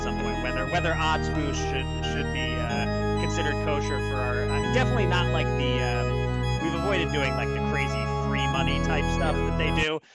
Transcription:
Already playing: E1 E2
0.00 G#3 G#4
0.22 G#5
0.33 D#4
0.44 D#5
0.67 D#1 D#2 D#5
0.90 A#5
1.01 A#3
1.12 G4
1.34 D#4 E4
1.57 G4
1.79 A#5
2.02 A#3 G4
2.24 A#5
2.36 D#4
2.47 D#5
2.69 G#1 G#2 G#5
2.86 D#5
3.01 G#4
3.17 B5
3.34 G#5
3.49 D#5
3.66 G#4
3.84 B5
3.99 G#5
4.15 D#5
4.32 G#4
4.48 B5
4.63 B1 B2 G#5
4.79 D#5
4.96 G#4
5.12 G#5
5.27 D#5
5.45 G#4
5.61 B3
5.77 G#5
5.94 D#5
6.10 G#4
6.26 B3
6.43 G#5
6.59 C#2 C#3 G#5
6.75 E5
6.92 G#4
7.08 G#5
7.24 E5
7.40 G#4
7.57 G#3
7.73 G#5
7.89 E5
8.06 G#4
8.22 G#3
8.38 G#5
8.53 E1 E2 G#5
8.69 C#5
8.85 G#4
9.02 G#5
9.17 C#5
9.34 G#4
9.49 E3
9.67 G#5

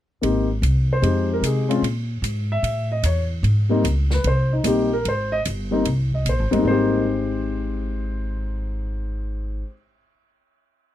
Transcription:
0.22 G#1 A#3 C4 D#4 G4, ride
0.62 C2, hi-hat pedal, ride
0.93 C5
1.02 F2 G#3 C4 D#4 G4, ride
1.33 A#4
1.42 C3, hi-hat pedal, ride
1.46 G#4
1.69 G#3 C4 C#4 F4, ride
1.82 A#2, ride
2.22 G#2, hi-hat pedal, ride
2.52 E5
2.63 A2, ride
2.92 D#5
3.03 E2 C#5, hi-hat pedal, ride
3.43 G#2, ride
3.69 G3 A#3 C4 D#4
3.84 C#2, hi-hat pedal, ride
4.11 B4, snare
4.24 C2 C5, ride
4.53 D#4
4.64 A#1 G3 A#3 C4 D#4 G4, hi-hat pedal, ride
4.93 A#4
5.05 G#1 C5, ride
5.32 D#5
5.45 G1, hi-hat pedal, ride
5.71 G3 A#3 C4 D#4
5.85 C2, ride
6.12 D#5, kick
6.25 A#1, hi-hat pedal, ride
6.29 C5
6.39 G#1
6.51 G1 G#2 G3 A#3 C4 D#4, ride
6.59 G#2 G#3
6.65 G#1 C4 C5
6.71 G4

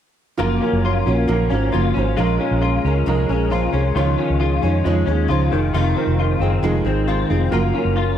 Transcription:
0.37 F#1 F#2 C#3 F3 A#3 C#4 F4 F#4 A#4
0.61 C#4 F4 F#4 A#4
0.73 F#1
0.84 F4 F#4 C#5
1.06 A#1 F3 A#3 C#4 F4 F#4 C#5
1.28 A#1 F#2 C#3 F3 A#3 C#4 F4 F#4 A#4
1.50 G#1 F3 A#3 C#4 F4 F#4
1.54 C5
1.72 F#1 C#3 F3 A#3 C#4 F4 F#4 A#4
1.94 G#1 A#3 C#4 F4 F#4 C5
1.98 F3
2.17 A#1 A#2 F3 G#3 C#4 F4 G#4 A#4
2.40 C#4 G#4 C#5
2.51 A#1
2.62 C#4 F4 G#4 C#5
2.85 C#2 F3 G#3 C#4 G#4 A#4
3.06 C2 A#2 F3 G#3 C#4 G#4 A#4
3.29 A#1 F3 G#3 C#4 G#4 A#4
3.50 A#2 F3 G#3 C#4 F4 G#4 C5
3.73 C2 F3 G#3 C#4 G#4 C#5
3.95 C#2 C#3 D#3 F3 G#3 D#4 F4 C#5
4.18 C#4 D#4 F4 C#5
4.30 C#2
4.40 D#4 F4 G#4
4.62 F2 F3 G#3 C#4 D#4 F4 C#5
4.84 F2 C#3 F3 G#3 D#4 F4 C#5
5.06 D#2 F3 G#3 C#4 D#4 F4 C#5
5.28 C#2 C#3 F3 G#3 D#4 F4 C5
5.51 F1 D#3 G#3 D#4 F4 G#4
5.74 F1 F2 C3 D#3 G#3 D#4 F4
5.95 C4 D#4 F4 A#4
6.07 F1
6.19 D#4 F4 A#4
6.40 F#1 D#3 G#3 C4 D#4 F4 G#4
6.63 F1 F2 C3 D#3 G#3 D#4 F4 G#4
6.85 G#1 D#3 G#3 C4 D#4 F4 G#4
7.07 C3 D#3 G#3 D#4 F4 G#4
7.29 F1 D#3 G#3 C4 D#4 F4 G#4
7.51 F#1 F#2 C#3 F3 A#3 C#4 F4 F#4 A#4
7.74 C#4 F4 F#4 A#4
7.85 F#1
7.95 F4 F#4 A#4

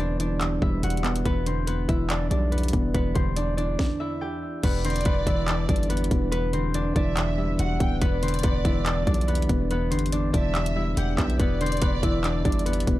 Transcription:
Already playing: E1 D3 E3 G3 B3 C4 E4 C5 E5
0.00 E2 D4 D5
0.20 E3 D4 D5, closed hi-hat
0.41 E2, clap, closed hi-hat
0.62 E1 G3 E4 E5, kick
0.83 E1 E2 F#4 F#5, closed hi-hat
0.90 closed hi-hat
0.97 closed hi-hat
1.04 B3, clap, closed hi-hat
1.16 closed hi-hat
1.25 E1 E2 B3 B4, kick, closed hi-hat
1.46 D3 C4 C5, closed hi-hat
1.67 E2 B3 B4, closed hi-hat
1.89 E1 E3 E4 E5, kick, closed hi-hat
2.10 E2 D4 D5, clap, closed hi-hat
2.30 B1 G3 D4 D5, closed hi-hat
2.52 E2 B3 B4, closed hi-hat
2.58 closed hi-hat
2.63 closed hi-hat
2.68 closed hi-hat
2.73 E1 B3, kick, closed hi-hat
2.94 E1 E2 B3 B4, kick, closed hi-hat
3.14 E1 D3 C4 C5, kick, closed hi-hat
3.36 E2 D4 D5, closed hi-hat
3.57 E3 D4 D5, closed hi-hat
3.79 kick, snare
4.00 E4 E5
4.21 G4 G5
4.63 E1 E2 B3 B4 D5, kick, closed hi-hat, crash
4.84 D3 C4 C5, closed hi-hat
4.90 closed hi-hat
4.96 closed hi-hat
5.01 closed hi-hat
5.05 E1 E2 B3 B4, kick, closed hi-hat
5.27 E1 E3 E4 E5, kick, closed hi-hat
5.48 E2 D4 D5, clap, closed hi-hat
5.69 G1 G3 D4 D5, kick, closed hi-hat
5.76 closed hi-hat
5.83 closed hi-hat
5.90 E2 B3 B4, closed hi-hat
5.97 closed hi-hat
6.04 closed hi-hat
6.11 E1 B3, kick, closed hi-hat
6.32 E2 B3 B4, closed hi-hat
6.53 D3 C4 C5, closed hi-hat
6.74 E2 D4 D5, closed hi-hat
6.95 E1 E3 D4 D5 E5, kick, closed hi-hat
7.17 E2, clap, closed hi-hat
7.38 G3 E4 E5
7.59 E1 E2 F#4 F#5, closed hi-hat
7.80 D1 B3 G5, kick, closed hi-hat
8.01 E1 E2 B3 B4 D5, kick, closed hi-hat
8.22 D3 C4 C5, closed hi-hat
8.28 closed hi-hat
8.34 closed hi-hat
8.39 closed hi-hat
8.43 E1 E2 B3 B4, kick, closed hi-hat
8.65 E1 E3 E4 E5, kick, closed hi-hat
8.86 E2 D4 D5, clap, closed hi-hat
9.06 B1 G3 D4 D5, kick, closed hi-hat
9.14 closed hi-hat
9.21 closed hi-hat
9.28 E2 B3 B4, closed hi-hat
9.35 closed hi-hat
9.42 closed hi-hat
9.49 E1 B3, kick, closed hi-hat
9.71 E2 B3 B4, closed hi-hat
9.90 G1 D3 C4 C5, closed hi-hat
9.99 closed hi-hat
10.06 closed hi-hat
10.12 E2 D4 D5, closed hi-hat
10.33 E1 E3 D4 D5 E5, kick, closed hi-hat
10.55 E2, clap, closed hi-hat
10.66 closed hi-hat
10.76 G3 E4 E5
10.97 E1 E2 G4 F#5 G5, closed hi-hat
11.18 B1 B3 E5, kick, clap, closed hi-hat, open hi-hat
11.30 closed hi-hat
11.39 E1 E2 B3 B4 D5, kick, closed hi-hat
11.61 D3 C4 C5, closed hi-hat
11.66 closed hi-hat
11.72 closed hi-hat
11.77 closed hi-hat
11.81 E1 E2 B3 B4, kick, closed hi-hat
12.03 E1 E3 E4 E5, kick, closed hi-hat
12.24 E2 D4 D5, clap, closed hi-hat
12.45 G1 G3 D4 D5, kick, closed hi-hat
12.52 closed hi-hat
12.59 closed hi-hat
12.66 E2 B3 B4, closed hi-hat
12.73 closed hi-hat
12.80 closed hi-hat
12.87 E1 B3, kick, closed hi-hat

